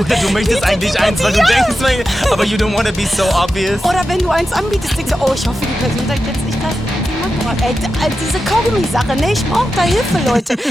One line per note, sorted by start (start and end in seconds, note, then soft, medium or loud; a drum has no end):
0.09 0.22 D1 medium
0.09 ride medium
0.27 0.39 D1 medium
0.27 snare loud
0.27 ride medium
0.45 0.57 D1 medium
0.45 kick medium
0.45 ride medium
0.63 0.75 D1 medium
0.63 kick loud
0.63 ride medium
0.81 0.94 D1 medium
0.81 ride medium
0.99 1.11 D1 medium
0.99 snare loud
0.99 ride medium
1.17 1.29 C2 medium
1.17 ride medium
1.35 1.47 D1 medium
1.35 kick loud
1.35 ride medium
1.51 1.64 D1 medium
1.51 ride medium
1.70 1.82 D1 medium
1.70 snare loud
1.70 ride medium
1.88 2.00 D1 medium
1.88 kick medium
1.88 ride medium
2.06 2.18 D1 medium
2.06 kick loud
2.06 ride medium
2.24 2.36 D1 medium
2.24 kick medium
2.24 ride medium
2.40 2.53 C2 medium
2.40 snare loud
2.40 ride medium
2.59 2.71 C2 medium
2.59 kick medium
2.59 ride medium
2.76 2.88 D1 medium
2.76 ride medium
2.95 3.07 D1 medium
2.95 ride medium
3.12 3.25 D1 medium
3.12 snare loud
3.12 ride medium
3.31 3.43 D1 medium
3.31 kick medium
3.31 ride medium
3.48 3.60 D1 medium
3.48 kick loud
3.48 ride medium
3.67 3.78 D1 medium
3.67 ride medium
3.84 3.96 D1 medium
3.84 snare loud
3.84 ride medium
4.01 4.14 C2 medium
4.01 ride medium
4.20 4.32 D1 medium
4.20 kick loud
4.20 ride medium
4.36 4.49 D1 medium
4.36 ride medium
4.54 4.67 D1 medium
4.54 snare loud
4.54 ride loud
4.73 4.85 D1 medium
4.73 kick medium
4.73 ride medium
4.91 5.03 D1 medium
4.91 kick loud
4.91 ride loud
5.09 5.21 D1 medium
5.09 kick medium
5.09 ride medium
5.26 5.46 D1 medium
5.26 snare loud
5.26 ride medium
5.45 5.57 C2 medium
5.45 kick medium
5.45 ride medium
5.62 5.74 D1 medium
5.62 5.79 D2 medium
5.62 5.80 A2 medium
5.62 5.80 D3 loud
5.62 ride medium
5.80 5.92 D1 medium
5.80 5.89 D2 medium
5.80 5.88 A2 medium
5.80 ride medium
5.90 5.98 D2 medium
5.90 5.98 A2 medium
5.98 6.10 D1 medium
5.98 6.15 D2 medium
5.98 6.15 A2 medium
5.98 snare loud
5.98 ride medium
6.17 6.29 D1 medium
6.17 6.25 D2 medium
6.17 6.25 A2 medium
6.17 kick medium
6.17 ride medium
6.26 6.33 D2 medium
6.26 6.33 A2 medium
6.34 6.46 D1 medium
6.34 6.50 D2 medium
6.34 6.50 A2 medium
6.34 kick loud
6.34 ride medium
6.52 6.64 D1 medium
6.52 6.60 D2 medium
6.52 6.59 A2 medium
6.52 ride medium
6.60 6.69 D2 medium
6.60 6.69 A2 medium
6.70 6.83 D1 medium
6.70 6.86 D2 medium
6.70 6.86 A2 medium
6.70 snare loud
6.70 ride medium
6.87 7.00 C2 medium
6.87 6.95 D2 medium
6.87 6.95 A2 loud
6.87 6.96 D3 medium
6.87 ride medium
6.97 7.03 D2 medium
6.97 7.04 A2 medium
7.04 7.17 D1 medium
7.04 7.22 D2 medium
7.04 7.22 A2 medium
7.04 7.22 D3 loud
7.04 kick loud
7.04 ride medium
7.23 7.36 D1 medium
7.23 7.30 D2 medium
7.23 7.30 A2 medium
7.23 ride medium
7.31 7.38 D2 medium
7.31 7.39 A2 medium
7.39 7.54 D1 medium
7.39 7.56 D2 medium
7.39 7.56 A2 medium
7.39 snare loud
7.39 ride medium
7.57 7.71 D1 medium
7.57 7.66 D2 medium
7.57 7.66 A2 medium
7.57 kick medium
7.57 ride medium
7.67 7.75 D2 medium
7.67 7.76 A2 medium
7.76 7.89 D1 medium
7.76 7.93 D2 medium
7.76 7.93 A2 medium
7.76 kick loud
7.76 ride loud
7.94 8.07 B1 medium
7.94 8.03 D2 medium
7.94 8.02 A2 medium
7.94 kick medium
7.94 ride medium
8.03 8.10 D2 medium
8.03 8.11 A2 medium
8.11 8.24 C2 medium
8.11 8.29 C3 medium
8.11 8.29 G3 medium
8.11 8.29 C4 medium
8.11 snare loud
8.11 ride loud
8.30 8.42 C2 medium
8.30 8.38 C3 medium
8.30 8.38 G3 medium
8.30 8.39 C4 loud
8.30 kick loud
8.30 ride medium
8.39 8.47 C3 medium
8.39 8.48 G3 medium
8.47 8.60 D1 medium
8.47 8.65 D2 medium
8.47 8.65 A2 loud
8.47 8.65 D3 loud
8.47 ride medium
8.65 8.77 D1 medium
8.65 8.75 D2 medium
8.65 8.74 A2 medium
8.65 ride medium
8.75 8.82 D2 medium
8.75 8.82 A2 medium
8.83 8.95 D1 medium
8.83 9.00 D2 medium
8.83 9.00 A2 medium
8.83 snare loud
8.83 ride medium
9.01 9.14 D1 medium
9.01 9.09 D2 medium
9.01 9.09 A2 medium
9.01 kick medium
9.01 ride medium
9.11 9.17 D2 medium
9.11 9.17 A2 medium
9.18 9.32 D1 medium
9.18 9.35 D2 medium
9.18 9.35 A2 medium
9.18 kick loud
9.18 ride medium
9.36 9.49 D1 medium
9.36 9.45 D2 medium
9.36 9.44 A2 medium
9.36 ride medium
9.45 9.54 D2 medium
9.45 9.54 A2 medium
9.55 9.68 D1 medium
9.55 9.72 D2 medium
9.55 9.72 A2 medium
9.55 snare loud
9.55 ride medium
9.73 9.86 C2 medium
9.73 9.81 D2 medium
9.73 9.80 A2 medium
9.73 9.82 D3 loud
9.73 ride medium
9.81 9.90 D2 medium
9.81 9.90 A2 medium
9.91 10.03 D1 medium
9.91 10.08 D2 medium
9.91 10.08 A2 medium
9.91 10.09 D3 loud
9.91 kick loud
9.91 ride medium
10.08 10.21 D1 medium
10.08 10.18 D2 medium
10.08 10.17 A2 medium
10.08 ride medium
10.18 10.26 D2 medium
10.18 10.27 A2 medium
10.26 10.37 D1 medium
10.26 10.37 D2 medium
10.26 10.37 A2 medium
10.26 snare loud
10.26 ride medium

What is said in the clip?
Oder du möchtest eigentlich eins, weil du denkst, aber you don't want to be so obvious. Oder wenn du eins anbietest, denkst du, oh, ich hoffe, die Person denkt jetzt nicht, dass sie Mundgeruch hat. Ey, d- äh, diese Kaugummi-Sache, ne, ich brauche da Hilfe, Leute.